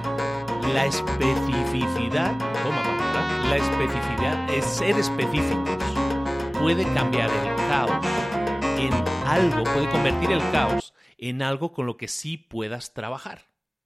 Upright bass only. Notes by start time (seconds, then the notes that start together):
Already playing: A#1
0.63 D#2
1.07 C#2
1.81 F2
2.10 C2
2.25 A#1
2.99 D#2
3.44 C#2
4.17 F2
4.63 A#1
5.36 D#2
5.81 C#2
6.55 F2
6.84 C2
6.99 A#1
7.73 D#2
8.17 C#2
8.91 F2
9.21 C2
9.36 A#1
10.09 D#2
10.54 C#2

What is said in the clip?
La especificidad, toma palabra, la especificidad es ser específicos puede cambiar el caos en algo, puede convertir el caos en algo con lo que sí puedas trabajar.